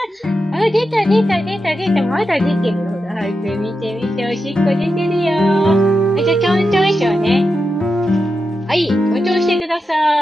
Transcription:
0.23 1.29 D#3 medium
0.23 0.77 G3 medium
0.23 0.78 D4 medium
0.23 0.78 F4 medium
1.04 1.81 G3 medium
1.04 1.82 D4 medium
1.04 1.82 F4 medium
1.31 2.37 A#2 medium
1.86 2.21 G3 soft
1.86 2.21 D4 medium
1.86 2.21 F4 medium
2.39 3.45 F3 medium
2.39 2.93 G#3 soft
2.39 2.94 D#4 medium
2.39 2.94 G4 medium
3.20 3.98 G#3 medium
3.20 3.98 D#4 soft
3.20 3.98 G4 medium
3.48 4.53 C3 medium
4.02 4.52 G#3 soft
4.02 4.52 D#4 medium
4.02 4.52 G4 medium
4.55 5.61 D#3 medium
4.55 5.33 G3 medium
4.55 5.33 D4 medium
4.55 4.63 D#4 medium
4.55 5.33 F4 medium
4.84 5.39 F4 medium
5.38 5.60 G3 medium
5.38 5.61 D4 medium
5.38 5.61 F4 medium
5.38 6.20 G4 medium
5.64 6.70 A#2 medium
5.64 6.41 G3 medium
5.64 6.41 D4 medium
5.64 6.41 F4 medium
6.18 6.47 A#4 loud
6.46 7.23 G3 medium
6.46 7.23 D4 medium
6.46 7.23 F4 medium
6.46 6.75 G#4 medium
6.71 7.77 D#3 medium
6.71 7.00 G4 medium
7.00 7.56 F4 medium
7.26 7.80 G3 soft
7.26 7.80 D4 soft
7.26 7.80 F4 medium
7.54 7.82 D4 medium
7.80 8.86 A#2 medium
7.80 8.09 F4 medium
8.07 8.84 G3 medium
8.07 8.62 D#4 medium
8.07 8.84 F4 medium
8.89 9.60 G#3 medium
8.89 9.60 C4 medium
8.89 9.18 D#4 medium
8.89 9.60 G4 medium
8.89 9.60 A#4 medium
9.17 9.60 F4 medium

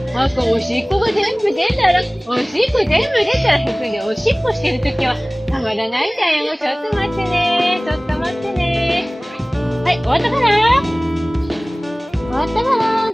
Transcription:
0.00 0.22 B1 loud
0.07 0.41 D5 medium
0.07 closed hi-hat medium
0.26 0.38 E2 medium
0.26 kick loud
0.26 closed hi-hat soft
0.39 0.85 E2 loud
0.39 0.62 E5 loud
0.39 closed hi-hat loud
0.59 0.82 D5 loud
0.59 closed hi-hat soft
0.73 closed hi-hat medium
0.82 1.03 B4 medium
0.91 1.03 D2 medium
0.91 kick medium
0.91 closed hi-hat medium
1.04 1.27 G#4 medium
1.04 snare loud
1.23 1.49 A4 medium
1.23 closed hi-hat medium
1.39 closed hi-hat medium
1.48 1.58 B4 loud
1.56 closed hi-hat medium
1.68 2.15 A1 loud
1.68 2.00 C5 medium
1.68 kick loud
1.68 closed hi-hat medium
1.88 closed hi-hat medium
2.02 closed hi-hat medium
2.21 closed hi-hat medium
2.37 snare loud
2.54 closed hi-hat medium
2.68 3.02 D5 medium
2.68 kick medium
2.68 closed hi-hat medium
2.87 2.99 G1 loud
2.87 kick medium
2.87 closed hi-hat soft
3.01 3.31 E5 loud
3.01 closed hi-hat loud
3.20 muted upright bass stroke soft
3.20 closed hi-hat soft
3.34 3.62 C2 medium
3.34 4.01 E5 loud
3.34 kick medium
3.34 closed hi-hat medium
3.52 closed hi-hat soft
3.67 snare loud
3.84 closed hi-hat medium
3.99 4.33 D5 loud
3.99 closed hi-hat medium
4.17 4.29 G#1 medium
4.17 closed hi-hat medium
4.31 5.44 A1 loud
4.31 4.55 E5 loud
4.31 kick loud
4.31 closed hi-hat medium
4.50 closed hi-hat medium
4.55 4.74 B4 medium
4.64 closed hi-hat medium
4.76 4.98 C5 medium
4.83 kick medium
4.83 snare soft
4.83 closed hi-hat medium
4.97 5.19 D5 medium
4.97 snare loud
5.15 closed hi-hat medium
5.20 6.13 C5 medium
5.30 closed hi-hat medium
5.48 5.60 E2 loud
5.48 kick medium
5.48 closed hi-hat soft
6.61 6.96 D4 loud
6.92 7.38 A1 loud
6.92 7.30 A3 medium
6.92 7.31 C4 medium
6.92 7.60 E4 loud
6.92 7.31 G4 medium
6.92 7.31 B4 medium
6.92 kick loud
6.92 closed hi-hat medium
7.12 closed hi-hat soft
7.25 closed hi-hat medium
7.43 7.90 A3 medium
7.43 7.91 C4 medium
7.43 7.91 G4 medium
7.43 7.92 B4 medium
7.43 closed hi-hat soft
7.58 8.23 C4 loud
7.58 snare loud
7.77 closed hi-hat medium
7.91 kick medium
7.91 closed hi-hat medium
8.09 8.21 G1 loud
8.09 9.08 A3 medium
8.09 9.08 C4 medium
8.09 9.09 G4 medium
8.09 9.09 B4 medium
8.09 kick medium
8.09 closed hi-hat soft
8.24 8.72 A3 medium
8.24 closed hi-hat loud
8.42 muted upright bass stroke soft
8.42 closed hi-hat soft
8.56 8.84 C2 medium
8.56 kick medium
8.56 closed hi-hat medium
8.73 9.23 A3 medium
8.73 closed hi-hat soft
8.89 snare medium
9.07 closed hi-hat medium
9.21 9.53 C4 medium
9.21 snare soft
9.21 closed hi-hat medium
9.39 9.51 A#1 medium
9.39 closed hi-hat medium
9.52 10.66 B1 loud
9.52 9.91 F3 medium
9.52 9.91 B3 medium
9.52 9.91 D4 medium
9.52 10.15 D4 medium
9.52 9.92 A4 medium
9.52 kick loud
9.52 closed hi-hat medium
9.71 closed hi-hat soft
9.85 closed hi-hat medium
10.03 10.51 F3 medium
10.03 10.51 B3 medium
10.03 10.52 D4 medium
10.03 10.52 A4 medium
10.03 kick medium
10.03 closed hi-hat soft
10.19 10.53 D4 medium
10.19 snare loud
10.37 closed hi-hat medium
10.51 11.56 E4 loud
10.51 closed hi-hat medium
10.69 10.81 E2 medium
10.69 10.81 F3 medium
10.69 10.84 B3 medium
10.69 10.82 D4 medium
10.69 10.85 G4 medium
10.69 kick medium
10.69 closed hi-hat soft
10.82 11.29 E2 loud
10.82 11.88 F3 medium
10.82 11.89 D4 medium
10.82 11.89 E4 medium
10.82 11.90 G#4 medium
10.82 closed hi-hat loud
11.02 closed hi-hat soft
11.16 closed hi-hat medium
11.34 11.47 D2 medium
11.34 kick loud
11.34 closed hi-hat medium
11.50 snare loud
11.66 closed hi-hat medium
11.82 12.10 D4 medium
11.82 closed hi-hat medium
12.00 closed hi-hat medium
12.09 12.17 F4 medium
12.14 12.59 A1 loud
12.14 12.52 A3 medium
12.14 12.52 C4 medium
12.14 12.82 E4 loud
12.14 12.53 G4 medium
12.14 12.53 B4 medium
12.14 kick loud
12.14 closed hi-hat medium
12.33 closed hi-hat soft
12.47 closed hi-hat medium
12.64 13.11 A3 medium
12.64 13.11 C4 medium
12.64 13.11 G4 medium
12.64 13.11 A4 medium
12.64 closed hi-hat soft
12.80 13.06 C4 medium
12.80 snare loud
12.98 closed hi-hat medium
13.07 13.11 C4 medium

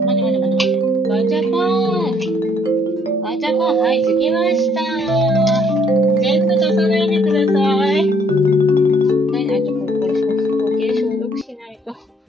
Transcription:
0.00 0.17 D#3 medium
0.00 0.34 G3 soft
0.00 0.14 C4 soft
0.00 0.09 D5 medium
0.09 0.19 D5 medium
0.21 0.54 C4 soft
0.21 0.30 C5 medium
0.30 0.36 C5 medium
0.36 0.44 C5 medium
0.43 0.75 G3 soft
0.43 0.52 C5 medium
0.52 0.59 C5 medium
0.59 0.95 G4 medium
0.59 0.66 C5 medium
0.66 0.74 C5 medium
0.74 0.81 C5 medium
0.81 1.16 C4 soft
0.81 0.88 C5 medium
0.88 0.95 C5 medium
0.95 1.00 C5 medium
1.05 1.37 G3 soft
1.05 1.12 A#4 medium
1.12 1.20 A#4 medium
1.20 1.27 A#4 medium
1.24 1.44 A3 soft
1.24 1.34 A#4 medium
1.34 1.41 A#4 medium
1.41 1.77 C4 soft
1.41 1.47 A#4 medium
1.47 1.53 A#4 medium
1.53 1.61 A#4 medium
1.61 1.68 A#4 medium
1.65 1.85 G3 soft
1.65 1.75 A#4 medium
1.75 1.82 A#4 medium
1.85 3.43 F3 medium
1.85 1.93 A4 medium
1.93 2.01 A4 medium
2.01 2.06 A4 medium
2.05 2.37 A3 soft
2.05 2.13 A4 medium
2.13 2.21 A4 medium
2.21 2.28 A4 medium
2.25 2.57 E4 soft
2.25 2.35 A4 medium
2.35 2.42 A4 medium
2.42 2.77 A3 soft
2.42 2.49 A4 medium
2.49 2.57 A4 medium
2.57 2.62 A4 medium
2.65 2.98 E4 medium
2.65 3.05 C5 medium
2.86 3.06 F4 soft
3.06 3.38 A3 soft
3.06 3.45 D5 medium
3.27 3.59 E4 soft
3.47 3.79 A3 medium
3.47 3.54 C5 medium
3.54 3.61 C5 medium
3.61 3.69 C5 medium
3.66 3.99 E4 soft
3.66 3.75 C5 medium
3.75 3.82 C5 medium
3.82 3.89 C5 medium
3.87 4.20 A3 medium
3.87 3.97 C5 medium
3.97 4.04 C5 medium
4.04 4.40 E4 medium
4.04 4.11 C5 medium
4.11 4.17 C5 medium
4.17 4.23 C5 medium
4.23 4.30 C5 medium
4.28 4.60 A3 medium
4.28 4.38 C5 medium
4.38 4.44 C5 medium
4.44 4.68 A#3 soft
4.44 4.51 C5 medium
4.51 4.59 C5 medium
4.59 4.65 C5 medium
4.68 5.01 A3 soft
4.89 5.09 E4 soft
5.08 6.64 C3 medium
5.08 5.14 E5 medium
5.14 5.21 E5 medium
5.21 5.28 E5 medium
5.28 5.61 G3 medium
5.28 5.35 E5 medium
5.35 5.42 E5 medium
5.42 5.49 E5 medium
5.49 5.81 A3 medium
5.49 5.55 E5 medium
5.55 5.62 E5 medium
5.62 5.70 E5 medium
5.69 6.01 D4 medium
5.69 5.77 E5 medium
5.77 5.85 E5 medium
5.88 6.20 G3 medium
5.88 5.96 C5 medium
5.96 6.03 C5 medium
6.03 6.10 C5 medium
6.08 6.28 A3 medium
6.08 6.17 C5 medium
6.17 6.25 C5 medium
6.25 6.60 G3 medium
6.25 6.32 C5 medium
6.32 6.41 C5 medium
6.41 6.49 C5 medium
6.48 6.80 A3 soft
6.48 6.57 C5 medium
6.57 6.65 C5 medium
6.69 7.01 G3 medium
6.69 6.78 A4 medium
6.78 6.86 A4 medium
6.86 7.21 A3 medium
6.86 6.93 A4 medium
6.93 7.01 A4 medium
7.01 7.08 A4 medium
7.08 7.41 G3 medium
7.08 7.16 A4 medium
7.16 7.24 A4 medium
7.24 7.31 A4 medium
7.28 7.60 D4 medium
7.28 7.38 A4 medium
7.38 7.46 A4 medium
7.48 7.81 G3 medium
7.48 7.56 G4 medium
7.56 7.64 G4 medium
7.64 7.88 A3 medium
7.64 7.72 G4 medium
7.72 7.79 G4 medium
7.79 7.87 G4 medium
7.87 8.21 G3 soft
7.87 7.95 G4 medium
7.95 8.03 G4 medium
8.03 8.12 G4 medium
8.08 8.29 A3 medium
8.08 8.20 G4 medium
8.20 8.25 G4 medium
8.29 9.86 D3 medium
8.29 8.38 F#4 medium
8.38 8.45 F#4 medium
8.45 8.81 A3 medium
8.45 8.53 F#4 medium
8.53 8.60 F#4 medium
8.60 8.69 F#4 medium
8.69 9.01 C#4 medium
8.69 8.77 F#4 medium
8.77 8.85 F#4 medium
8.85 8.94 F#4 medium
8.90 9.21 A3 medium
8.90 9.01 F#4 medium
9.01 9.06 F#4 medium
9.09 9.41 C#4 medium
9.09 9.48 A4 medium
9.29 9.49 D4 medium
9.49 9.81 A3 medium
9.49 9.87 B4 medium
9.69 10.01 C#4 medium
9.88 10.21 A3 medium
9.88 9.95 A4 medium
9.95 10.02 A4 medium
10.02 10.09 A4 medium
10.09 10.42 C#4 medium
10.09 10.15 A4 medium
10.15 10.23 A4 medium
10.23 10.31 A4 medium
10.29 10.62 A3 medium
10.29 10.39 A4 medium
10.39 10.45 A4 medium
10.45 10.53 A4 medium
10.50 10.82 C#4 medium
10.50 10.59 A4 medium
10.59 10.67 A4 medium
10.67 11.03 A3 medium
10.67 10.74 A4 medium
10.74 10.82 A4 medium
10.82 10.89 A4 medium
10.89 11.11 B3 soft
10.89 10.97 A4 medium
10.97 11.06 A4 medium
11.11 11.41 A3 medium
11.32 11.41 C#4 medium

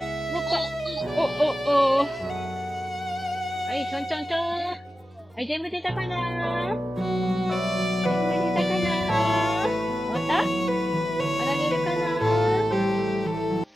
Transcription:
0.00 1.09 C#2 soft
0.00 1.01 B3 soft
0.00 1.11 E4 soft
0.00 1.04 G#4 soft
0.00 1.12 D#5 soft
0.00 0.81 E5 medium
0.80 1.09 D#5 soft
1.01 2.29 B1 soft
1.01 2.30 B3 soft
1.01 2.22 F#4 soft
1.06 2.32 G#4 soft
1.06 2.33 D5 soft
1.06 2.00 D5 medium
1.98 2.31 E5 soft
2.20 5.89 F#2 soft
2.20 6.11 C#4 soft
2.20 6.13 F#4 soft
2.25 5.92 A4 soft
2.25 5.92 D#5 soft
2.29 4.72 F#5 medium
5.88 9.15 B1 medium
5.88 9.15 B2 medium
6.16 6.69 B3 soft
6.42 6.89 A3 soft
6.42 10.34 B4 medium
6.42 8.04 D5 medium
6.70 7.49 B3 soft
6.96 7.77 F#3 soft
6.96 7.53 F#4 medium
7.23 7.69 G3 soft
7.49 8.29 B3 soft
7.49 11.41 C#5 medium
7.49 8.07 D5 medium
7.49 8.41 E5 medium
7.78 8.55 F#3 soft
8.03 8.50 E3 soft
8.03 8.59 B4 medium
8.03 9.15 D5 medium
8.03 9.14 F#5 medium
8.30 9.35 B3 soft
8.56 9.14 F#3 soft
8.56 9.11 D5 medium
8.82 9.14 F#4 soft
9.08 12.19 A1 medium
9.08 12.20 A2 medium
9.08 9.65 C#5 medium
9.08 12.99 E5 medium
9.08 12.99 A5 medium
9.36 9.87 B3 soft
9.63 10.07 A3 soft
9.63 10.16 B4 medium
9.88 10.66 B3 medium
10.14 10.92 E3 soft
10.14 10.69 C#5 medium
10.41 10.86 F#3 soft
10.67 11.45 B3 soft
10.67 11.21 B4 medium
10.93 11.70 E3 soft
11.19 11.63 D3 soft
11.19 11.72 C#5 medium
11.46 13.64 B3 soft
11.71 12.26 E3 soft
11.71 12.21 B4 medium
11.96 12.70 A4 soft
12.20 13.64 A1 medium
12.20 13.64 A2 medium
12.20 12.73 A4 medium
12.46 12.97 A3 soft
12.70 13.17 G3 soft
12.70 13.28 G4 medium
12.70 13.64 A4 medium
12.70 13.64 C5 medium
12.98 13.64 A3 medium
13.24 13.64 E3 medium
13.24 13.64 A4 medium
13.50 13.64 F#3 soft

